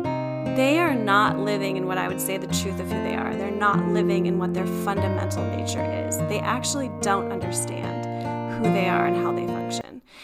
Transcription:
\new Staff \with { instrumentName = "Steel-string acoustic guitar" } { \time 6/8 \key c \dorian \tempo 4. = 49 << { c4. ees4. | f,4. f4. | g,4. ees4. | bes,4. <f f'>4. | } \\ { ees'8 c'8 ees'4. c'8 | c'8 a8 c'4. a8 | ees'8 bes8 ees'4. bes8 | d'8 bes8 d'4. bes8 | } >> }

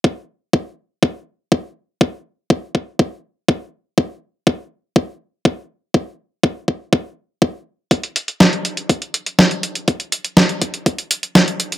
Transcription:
\new DrumStaff \with { instrumentName = "Drums" } \drummode { \time 4/4 \tempo 4 = 122 bd4 bd4 bd4 bd4 | bd4 bd8 bd8 bd4 bd4 | bd4 bd4 bd4 bd4 | bd4 bd8 bd8 bd4 bd4 |
<hh bd>16 hh16 hh16 hh16 <hh bd sn>16 hh16 hh16 hh16 <hh bd>16 hh16 hh16 hh16 <hh bd sn>16 hh16 hh16 hh16 | <hh bd>16 hh16 hh16 hh16 <hh bd sn>16 hh16 <hh bd>16 hh16 <hh bd>16 hh16 hh16 hh16 <hh bd sn>16 hh16 hh16 hh16 | }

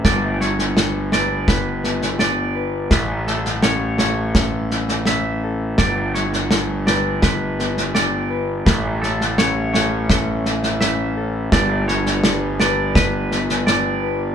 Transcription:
<<
  \new Staff \with { instrumentName = "Clean electric guitar" } { \time 4/4 \key g \lydian \tempo 4 = 84 d''8 cis''4 d''8 b'4 d''4 | b'8 a'8 cis''8 cis''4 r8 e''4 | d''8 cis''4 d''8 b'4 d''4 | b'8 a'8 cis''8 cis''4 r8 e''4 |
d''8 cis''4 d''8 b'4 d''4 | }
  \new Staff \with { instrumentName = "Clean electric guitar" } { \time 4/4 \key g \lydian g8 g8 d'8 b'8 d'8 b8 d'8 b'8 | a,8 a8 cis'8 a'8 cis'8 e'8 cis'8 a'8 | g8 g8 d'8 b'8 d'8 b8 d'8 b'8 | a,8 a8 cis'8 a'8 cis'8 e'8 cis'8 a'8 |
g8 g8 d'8 b'8 d'8 b8 d'8 b'8 | }
  \new Staff \with { instrumentName = "Harmonium" } { \time 4/4 \key g \lydian r1 | r1 | r1 | <a cis' e'>1 |
<g d' b'>1 | }
  \new Staff \with { instrumentName = "Picked electric bass" } { \clef bass \time 4/4 \key g \lydian g,,1 | a,,1 | g,,1 | a,,1 |
g,,1 | }
  \new DrumStaff \with { instrumentName = "Drums" } \drummode { \time 4/4 <bd sn>8 sn16 sn16 sn8 sn8 <bd sn>8 sn16 sn16 sn4 | <bd sn>8 sn16 sn16 sn8 sn8 <bd sn>8 sn16 sn16 sn4 | <bd sn>8 sn16 sn16 sn8 sn8 <bd sn>8 sn16 sn16 sn4 | <bd sn>8 sn16 sn16 sn8 sn8 <bd sn>8 sn16 sn16 sn4 |
<bd sn>8 sn16 sn16 sn8 sn8 <bd sn>8 sn16 sn16 sn4 | }
>>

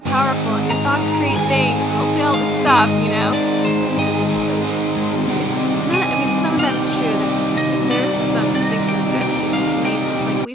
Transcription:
<<
  \new Staff \with { instrumentName = "Lead electric guitar" } { \time 4/4 \key aes \lydian \tempo 4 = 92 r4 bes''4 aes''4. f''8 | ees''4 d''8 c''8 ees''4 r4 | r4 aes''4 g''4. ees''8 | d''4 ees''8 g''8 g''8 f''8 g''4 | }
  \new Staff \with { instrumentName = "Analog synth pad" } { \time 4/4 \key aes \lydian << { <bes'' c'''>1~ | <bes'' c'''>1 | d'''1 | bes''1 | } \\ { <ees' aes'>1~ | <ees' aes'>1 | <g ees'>1~ | <g ees'>1 | } >> }
  \new Staff \with { instrumentName = "Overdriven electric guitar" } { \time 4/4 \key aes \lydian <aes, ees aes c' ees' aes'>4 <aes c' ees' aes'>4 <aes, ees aes c' ees' aes'>8 <aes c' ees' aes'>8 <aes c' ees' aes'>4 | <aes, ees aes c' ees' aes'>4 <aes c' ees' aes'>4 <aes, ees aes c' ees' aes'>8 <aes c' ees' aes'>8 <aes c' ees' aes'>4 | <c ees g ees' g'>4 <ees g ees' g'>4 <c ees g ees' g'>8 <g ees' g'>8 <ees g ees' g'>4 | <c ees g ees' g'>4 <ees g ees' g'>4 <c ees g ees' g'>8 <g ees' g'>8 <ees g ees' g'>4 | }
  \new Staff \with { instrumentName = "Distorted electric guitar" } { \clef bass \time 4/4 \key aes \lydian <aes, ees aes>4 <aes, ees aes>8 <ees aes>8 <aes, ees aes>4. <ees aes>8 | <aes, ees aes>4 <aes, ees aes>8 <ees aes>8 <aes, ees aes>4. <ees aes>8 | <c g c'>4 <c g c'>8 <g c'>8 <c g c'>4. <g c'>8 | <c g c'>4 <c g c'>8 <g c'>8 <c g c'>4. <g c'>8 | }
>>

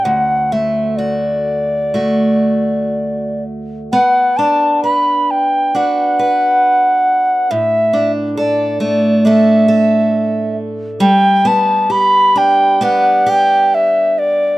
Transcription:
<<
  \new Staff \with { instrumentName = "Ocarina" } { \time 4/4 \key b \minor \tempo 4 = 66 fis''8 e''8 d''2~ d''8 r8 | fis''8 a''8 b''8 g''8 fis''2 | e''8 r8 d''8 d''8 e''4. r8 | g''8 a''8 b''8 g''8 fis''8 g''8 e''8 d''8 | }
  \new Staff \with { instrumentName = "Steel-string acoustic guitar" } { \time 4/4 \key b \minor d,8 a8 fis'4 <a fis'>2 | b8 d'8 b'4 <d' fis' b'>8 b'4. | a,8 d'8 a'8 a8 <a d' a'>8 a'4. | g8 b8 g'8 d'8 <b d' g'>8 g'4. | }
>>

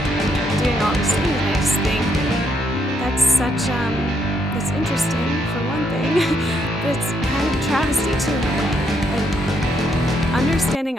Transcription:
<<
  \new Staff \with { instrumentName = "Distorted electric guitar" } { \clef bass \time 4/4 \key g \mixolydian \tempo 4 = 200 <g, d g b d' g'>1 | <g, d g b d' g'>2. r4 | r1 | r1 |
r1 | r1 | <c g c' e'>2~ <c g c' e'>8 <c g c' e'>8 <c g c' e'>4 | <g, d g b d'>2~ <g, d g b d'>8 <g, d g b d'>8 <g, d g b d'>4 |
<e g b e'>2~ <e g b e'>8 <e g b e'>8 <e g b e'>4 | }
  \new Staff \with { instrumentName = "Distorted electric guitar" } { \clef bass \time 4/4 \key g \mixolydian <g, d g>8 <g, d g>8 <g, d g>8 <g, d g>8 <g, d g>8 <g, d g>8 <g, d g>8 <g, d g>8 | <g, d g>8 <g, d g>8 <g, d g>8 <g, d g>8 <g, d g>8 <g, d g>8 <d a d'>8 <bes, f bes>8 | <c g c'>1 | <g, d g>1 |
<a, e a>1 | <a, e a>1 | <c g c'>1 | <g, d g>1 |
<e, b, e>1 | }
  \new Staff \with { instrumentName = "Overdriven electric guitar" } { \clef bass \time 4/4 \key g \mixolydian <g, d g>8 <g, d g>8 <g, d g>8 <g, d g>8 <g, d g>8 <g, d g>8 <g, d g>8 <g, d g>8 | <g, d g>8 <g, d g>8 <g, d g>8 <g, d g>8 <g, d g>8 <g, d g>8 <d a d'>8 <bes, f bes>8 | <c g c'>4. <c g c'>2~ <c g c'>8 | <g, d g>4. <g, d g>2~ <g, d g>8 |
<a, e a>4. <a, e a>2~ <a, e a>8 | <a, e a>4. <a, e a>2~ <a, e a>8 | <c g c'>4. <c g c'>2~ <c g c'>8 | <g, d g>4. <g, d g>2~ <g, d g>8 |
<e, b, e>4. <e, b, e>2~ <e, b, e>8 | }
  \new Staff \with { instrumentName = "Picked electric bass" } { \clef bass \time 4/4 \key g \mixolydian g,,8 g,,8 g,,8 g,,8 d,8 d,8 g,,8 g,,8 | g,,8 g,,8 g,,8 g,,8 g,,8 e,8 d,8 bes,,8 | c,8 c,8 g,4 c,8 c,8 c,8 a,,8 | g,,8 g,,8 d,4 g,,8 g,,8 g,,8 g,,8 |
a,,8 a,,8 e,4 a,,8 a,,8 a,,8 a,,8 | a,,8 a,,8 e,4 a,,8 a,,8 a,,8 a,,8 | c,8 c,8 g,4 c,8 c,8 c,8 c,8 | g,,8 g,,8 d,4 g,,8 g,,8 g,,8 g,,8 |
e,,8 e,,8 b,,4 e,,8 e,,8 e,,8 e,,8 | }
  \new DrumStaff \with { instrumentName = "Drums" } \drummode { \time 4/4 <bd cymr>8 sn16 bd16 <bd cymr>8 sn8 <bd cymr>8 sn8 <bd cymr>8 sn16 bd16 | <bd sn>4 <bd sn>4 <bd sn>8 sn8 <bd sn>8 sn8 | r4 r4 r4 r4 | r4 r4 r4 r4 |
r4 r4 r4 r4 | r4 r4 r4 r4 | <cymc bd>8 sn8 <hho bd>8 sn8 <hho bd>8 sn8 <hho bd>8 sn8 | <hho bd>8 sn8 <hho bd>8 sn8 <hho bd>8 sn8 <hho bd>8 sn8 |
<hho bd>8 sn8 <hho bd>8 sn8 <hho bd>8 sn8 <hho bd>8 sn8 | }
>>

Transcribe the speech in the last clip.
you know doing all these things. And I just think that's such um that's interesting for one thing, but it's kind of a travesty too in a way. Like understanding